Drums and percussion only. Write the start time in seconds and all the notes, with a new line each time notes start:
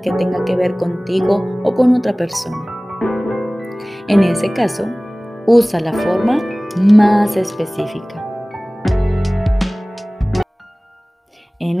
8.88 kick, closed hi-hat
9.25 closed hi-hat
9.46 kick
9.61 finger snap, snare, closed hi-hat
9.98 closed hi-hat
10.35 closed hi-hat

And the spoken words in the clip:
que tenga que ver contigo o con otra persona. En ese caso, usa la forma más específica. En